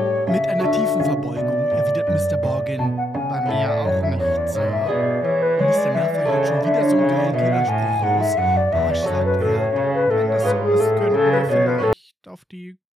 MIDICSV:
0, 0, Header, 1, 4, 480
1, 0, Start_track
1, 0, Key_signature, 2, "major"
1, 0, Tempo, 716846
1, 424, Time_signature, 4, 2, 24, 8
1, 2344, Key_signature, 3, "major"
1, 2344, Tempo, 694444
1, 8170, End_track
2, 0, Start_track
2, 0, Title_t, "Flute"
2, 0, Program_c, 0, 73
2, 0, Note_on_c, 0, 73, 73
2, 183, Note_off_c, 0, 73, 0
2, 187, Note_on_c, 0, 76, 65
2, 419, Note_off_c, 0, 76, 0
2, 423, Note_on_c, 0, 76, 72
2, 732, Note_off_c, 0, 76, 0
2, 910, Note_on_c, 0, 74, 55
2, 1842, Note_off_c, 0, 74, 0
2, 1869, Note_on_c, 0, 81, 76
2, 1909, Note_off_c, 0, 81, 0
2, 1992, Note_on_c, 0, 78, 58
2, 2032, Note_off_c, 0, 78, 0
2, 2106, Note_on_c, 0, 80, 54
2, 2234, Note_on_c, 0, 78, 65
2, 2244, Note_off_c, 0, 80, 0
2, 2341, Note_on_c, 0, 76, 78
2, 2351, Note_off_c, 0, 78, 0
2, 2461, Note_off_c, 0, 76, 0
2, 2465, Note_on_c, 0, 74, 60
2, 2575, Note_off_c, 0, 74, 0
2, 2579, Note_on_c, 0, 73, 72
2, 2701, Note_off_c, 0, 73, 0
2, 2709, Note_on_c, 0, 76, 62
2, 2750, Note_off_c, 0, 76, 0
2, 2818, Note_on_c, 0, 73, 76
2, 2948, Note_on_c, 0, 74, 64
2, 2958, Note_off_c, 0, 73, 0
2, 3060, Note_off_c, 0, 74, 0
2, 3064, Note_on_c, 0, 73, 68
2, 3180, Note_off_c, 0, 73, 0
2, 3184, Note_on_c, 0, 76, 66
2, 3303, Note_on_c, 0, 74, 77
2, 3314, Note_off_c, 0, 76, 0
2, 3545, Note_on_c, 0, 73, 78
2, 3555, Note_off_c, 0, 74, 0
2, 3674, Note_on_c, 0, 71, 67
2, 3684, Note_off_c, 0, 73, 0
2, 3781, Note_off_c, 0, 71, 0
2, 3785, Note_on_c, 0, 73, 87
2, 3919, Note_on_c, 0, 74, 73
2, 3929, Note_off_c, 0, 73, 0
2, 4028, Note_off_c, 0, 74, 0
2, 4032, Note_on_c, 0, 76, 75
2, 4151, Note_off_c, 0, 76, 0
2, 4162, Note_on_c, 0, 74, 70
2, 4275, Note_on_c, 0, 73, 72
2, 4285, Note_off_c, 0, 74, 0
2, 4400, Note_on_c, 0, 74, 68
2, 4410, Note_off_c, 0, 73, 0
2, 4517, Note_off_c, 0, 74, 0
2, 4521, Note_on_c, 0, 76, 70
2, 4636, Note_on_c, 0, 73, 73
2, 4646, Note_off_c, 0, 76, 0
2, 4884, Note_on_c, 0, 74, 61
2, 4895, Note_off_c, 0, 73, 0
2, 4995, Note_off_c, 0, 74, 0
2, 4999, Note_on_c, 0, 76, 75
2, 5123, Note_on_c, 0, 78, 71
2, 5134, Note_off_c, 0, 76, 0
2, 5236, Note_on_c, 0, 80, 74
2, 5246, Note_off_c, 0, 78, 0
2, 5477, Note_on_c, 0, 78, 86
2, 5487, Note_off_c, 0, 80, 0
2, 5591, Note_off_c, 0, 78, 0
2, 5595, Note_on_c, 0, 76, 74
2, 5718, Note_on_c, 0, 78, 88
2, 5728, Note_off_c, 0, 76, 0
2, 5847, Note_on_c, 0, 74, 73
2, 5857, Note_off_c, 0, 78, 0
2, 5957, Note_on_c, 0, 76, 73
2, 5967, Note_off_c, 0, 74, 0
2, 6082, Note_on_c, 0, 74, 69
2, 6093, Note_off_c, 0, 76, 0
2, 6197, Note_on_c, 0, 73, 84
2, 6207, Note_off_c, 0, 74, 0
2, 6315, Note_off_c, 0, 73, 0
2, 6321, Note_on_c, 0, 71, 70
2, 6434, Note_on_c, 0, 69, 74
2, 6445, Note_off_c, 0, 71, 0
2, 6552, Note_off_c, 0, 69, 0
2, 6556, Note_on_c, 0, 73, 72
2, 6789, Note_off_c, 0, 73, 0
2, 6802, Note_on_c, 0, 71, 66
2, 6908, Note_on_c, 0, 69, 76
2, 6919, Note_off_c, 0, 71, 0
2, 7029, Note_off_c, 0, 69, 0
2, 7034, Note_on_c, 0, 73, 65
2, 7145, Note_off_c, 0, 73, 0
2, 7149, Note_on_c, 0, 71, 84
2, 7191, Note_off_c, 0, 71, 0
2, 7272, Note_on_c, 0, 68, 74
2, 7392, Note_on_c, 0, 69, 76
2, 7403, Note_off_c, 0, 68, 0
2, 7515, Note_on_c, 0, 68, 75
2, 7525, Note_off_c, 0, 69, 0
2, 7631, Note_on_c, 0, 69, 95
2, 7641, Note_off_c, 0, 68, 0
2, 7747, Note_off_c, 0, 69, 0
2, 7751, Note_on_c, 0, 71, 80
2, 7793, Note_off_c, 0, 71, 0
2, 7870, Note_on_c, 0, 73, 80
2, 7993, Note_on_c, 0, 71, 67
2, 8004, Note_off_c, 0, 73, 0
2, 8104, Note_on_c, 0, 69, 78
2, 8115, Note_off_c, 0, 71, 0
2, 8170, Note_off_c, 0, 69, 0
2, 8170, End_track
3, 0, Start_track
3, 0, Title_t, "Lute"
3, 0, Program_c, 1, 24
3, 0, Note_on_c, 1, 45, 35
3, 0, Note_on_c, 1, 57, 32
3, 0, Note_on_c, 1, 67, 37
3, 0, Note_on_c, 1, 69, 36
3, 162, Note_off_c, 1, 45, 0
3, 185, Note_on_c, 1, 49, 39
3, 387, Note_off_c, 1, 57, 0
3, 395, Note_on_c, 1, 57, 39
3, 401, Note_off_c, 1, 49, 0
3, 401, Note_off_c, 1, 67, 0
3, 406, Note_off_c, 1, 69, 0
3, 406, Note_on_c, 1, 66, 41
3, 416, Note_on_c, 1, 69, 40
3, 425, Note_on_c, 1, 50, 43
3, 642, Note_off_c, 1, 50, 0
3, 643, Note_off_c, 1, 57, 0
3, 666, Note_on_c, 1, 49, 33
3, 883, Note_off_c, 1, 49, 0
3, 905, Note_on_c, 1, 47, 37
3, 1122, Note_off_c, 1, 47, 0
3, 1145, Note_on_c, 1, 45, 41
3, 1362, Note_off_c, 1, 45, 0
3, 1385, Note_on_c, 1, 42, 36
3, 1602, Note_off_c, 1, 42, 0
3, 1625, Note_on_c, 1, 45, 34
3, 1842, Note_off_c, 1, 45, 0
3, 1863, Note_on_c, 1, 47, 35
3, 2080, Note_off_c, 1, 47, 0
3, 2105, Note_on_c, 1, 49, 36
3, 2307, Note_off_c, 1, 66, 0
3, 2312, Note_off_c, 1, 69, 0
3, 2314, Note_on_c, 1, 61, 44
3, 2319, Note_off_c, 1, 49, 0
3, 2323, Note_on_c, 1, 64, 43
3, 2334, Note_on_c, 1, 69, 43
3, 2345, Note_on_c, 1, 45, 49
3, 2562, Note_off_c, 1, 45, 0
3, 2585, Note_on_c, 1, 42, 38
3, 2803, Note_off_c, 1, 42, 0
3, 2827, Note_on_c, 1, 40, 42
3, 3044, Note_off_c, 1, 40, 0
3, 3071, Note_on_c, 1, 44, 46
3, 3267, Note_off_c, 1, 61, 0
3, 3272, Note_off_c, 1, 64, 0
3, 3277, Note_off_c, 1, 69, 0
3, 3280, Note_on_c, 1, 59, 40
3, 3287, Note_off_c, 1, 44, 0
3, 3290, Note_on_c, 1, 64, 41
3, 3301, Note_on_c, 1, 68, 46
3, 3311, Note_on_c, 1, 47, 44
3, 3527, Note_off_c, 1, 47, 0
3, 3549, Note_on_c, 1, 52, 41
3, 3766, Note_off_c, 1, 52, 0
3, 3788, Note_on_c, 1, 56, 40
3, 4007, Note_off_c, 1, 56, 0
3, 4033, Note_on_c, 1, 52, 42
3, 4233, Note_off_c, 1, 59, 0
3, 4238, Note_off_c, 1, 64, 0
3, 4243, Note_off_c, 1, 68, 0
3, 4246, Note_on_c, 1, 57, 49
3, 4251, Note_off_c, 1, 52, 0
3, 4255, Note_on_c, 1, 64, 47
3, 4266, Note_on_c, 1, 69, 45
3, 4277, Note_on_c, 1, 49, 46
3, 4492, Note_off_c, 1, 49, 0
3, 4518, Note_on_c, 1, 50, 38
3, 4732, Note_off_c, 1, 50, 0
3, 4754, Note_on_c, 1, 49, 40
3, 4969, Note_off_c, 1, 49, 0
3, 4994, Note_on_c, 1, 47, 48
3, 5209, Note_off_c, 1, 47, 0
3, 5231, Note_on_c, 1, 45, 48
3, 5448, Note_off_c, 1, 45, 0
3, 5472, Note_on_c, 1, 44, 42
3, 5689, Note_off_c, 1, 44, 0
3, 5711, Note_on_c, 1, 42, 44
3, 5929, Note_off_c, 1, 42, 0
3, 5952, Note_on_c, 1, 40, 44
3, 6152, Note_off_c, 1, 57, 0
3, 6156, Note_off_c, 1, 64, 0
3, 6161, Note_off_c, 1, 69, 0
3, 6163, Note_on_c, 1, 61, 47
3, 6169, Note_off_c, 1, 40, 0
3, 6173, Note_on_c, 1, 66, 49
3, 6184, Note_on_c, 1, 69, 50
3, 6193, Note_on_c, 1, 42, 52
3, 6408, Note_off_c, 1, 42, 0
3, 6429, Note_on_c, 1, 45, 43
3, 6646, Note_off_c, 1, 45, 0
3, 6670, Note_on_c, 1, 49, 48
3, 6886, Note_off_c, 1, 49, 0
3, 6910, Note_on_c, 1, 45, 46
3, 7107, Note_off_c, 1, 61, 0
3, 7112, Note_off_c, 1, 66, 0
3, 7116, Note_on_c, 1, 61, 46
3, 7118, Note_off_c, 1, 69, 0
3, 7126, Note_off_c, 1, 45, 0
3, 7126, Note_on_c, 1, 65, 44
3, 7138, Note_on_c, 1, 68, 47
3, 7145, Note_on_c, 1, 44, 50
3, 7363, Note_off_c, 1, 44, 0
3, 7389, Note_on_c, 1, 45, 49
3, 7604, Note_off_c, 1, 45, 0
3, 7624, Note_on_c, 1, 49, 47
3, 7840, Note_off_c, 1, 49, 0
3, 7863, Note_on_c, 1, 47, 52
3, 8059, Note_off_c, 1, 61, 0
3, 8064, Note_off_c, 1, 65, 0
3, 8069, Note_on_c, 1, 61, 53
3, 8070, Note_off_c, 1, 68, 0
3, 8078, Note_off_c, 1, 47, 0
3, 8080, Note_on_c, 1, 66, 51
3, 8091, Note_on_c, 1, 69, 50
3, 8101, Note_on_c, 1, 45, 59
3, 8170, Note_off_c, 1, 45, 0
3, 8170, Note_off_c, 1, 61, 0
3, 8170, Note_off_c, 1, 66, 0
3, 8170, Note_off_c, 1, 69, 0
3, 8170, End_track
4, 0, Start_track
4, 0, Title_t, "Cello"
4, 0, Program_c, 2, 42
4, 0, Note_on_c, 2, 45, 53
4, 169, Note_off_c, 2, 45, 0
4, 184, Note_on_c, 2, 49, 43
4, 408, Note_off_c, 2, 49, 0
4, 428, Note_on_c, 2, 50, 54
4, 651, Note_off_c, 2, 50, 0
4, 670, Note_on_c, 2, 49, 52
4, 892, Note_off_c, 2, 49, 0
4, 914, Note_on_c, 2, 47, 47
4, 1135, Note_off_c, 2, 47, 0
4, 1150, Note_on_c, 2, 45, 46
4, 1372, Note_off_c, 2, 45, 0
4, 1389, Note_on_c, 2, 42, 52
4, 1611, Note_off_c, 2, 42, 0
4, 1628, Note_on_c, 2, 45, 50
4, 1850, Note_off_c, 2, 45, 0
4, 1869, Note_on_c, 2, 47, 53
4, 2090, Note_off_c, 2, 47, 0
4, 2108, Note_on_c, 2, 49, 43
4, 2328, Note_off_c, 2, 49, 0
4, 2345, Note_on_c, 2, 45, 53
4, 2587, Note_on_c, 2, 42, 54
4, 2597, Note_off_c, 2, 45, 0
4, 2828, Note_on_c, 2, 40, 52
4, 2838, Note_off_c, 2, 42, 0
4, 3066, Note_off_c, 2, 40, 0
4, 3070, Note_on_c, 2, 44, 55
4, 3305, Note_off_c, 2, 44, 0
4, 3310, Note_on_c, 2, 47, 57
4, 3545, Note_off_c, 2, 47, 0
4, 3548, Note_on_c, 2, 52, 53
4, 3791, Note_on_c, 2, 56, 58
4, 3802, Note_off_c, 2, 52, 0
4, 4035, Note_on_c, 2, 52, 51
4, 4046, Note_off_c, 2, 56, 0
4, 4272, Note_off_c, 2, 52, 0
4, 4276, Note_on_c, 2, 49, 57
4, 4511, Note_off_c, 2, 49, 0
4, 4518, Note_on_c, 2, 50, 61
4, 4751, Note_off_c, 2, 50, 0
4, 4754, Note_on_c, 2, 49, 57
4, 4988, Note_off_c, 2, 49, 0
4, 4994, Note_on_c, 2, 47, 59
4, 5226, Note_off_c, 2, 47, 0
4, 5230, Note_on_c, 2, 45, 61
4, 5465, Note_off_c, 2, 45, 0
4, 5469, Note_on_c, 2, 44, 58
4, 5707, Note_off_c, 2, 44, 0
4, 5712, Note_on_c, 2, 42, 66
4, 5948, Note_off_c, 2, 42, 0
4, 5956, Note_on_c, 2, 40, 48
4, 6190, Note_off_c, 2, 40, 0
4, 6194, Note_on_c, 2, 42, 56
4, 6426, Note_off_c, 2, 42, 0
4, 6430, Note_on_c, 2, 45, 63
4, 6666, Note_off_c, 2, 45, 0
4, 6670, Note_on_c, 2, 49, 62
4, 6903, Note_off_c, 2, 49, 0
4, 6907, Note_on_c, 2, 45, 56
4, 7148, Note_on_c, 2, 44, 57
4, 7158, Note_off_c, 2, 45, 0
4, 7388, Note_on_c, 2, 45, 56
4, 7399, Note_off_c, 2, 44, 0
4, 7624, Note_off_c, 2, 45, 0
4, 7628, Note_on_c, 2, 49, 67
4, 7862, Note_off_c, 2, 49, 0
4, 7866, Note_on_c, 2, 47, 51
4, 8099, Note_off_c, 2, 47, 0
4, 8105, Note_on_c, 2, 45, 67
4, 8170, Note_off_c, 2, 45, 0
4, 8170, End_track
0, 0, End_of_file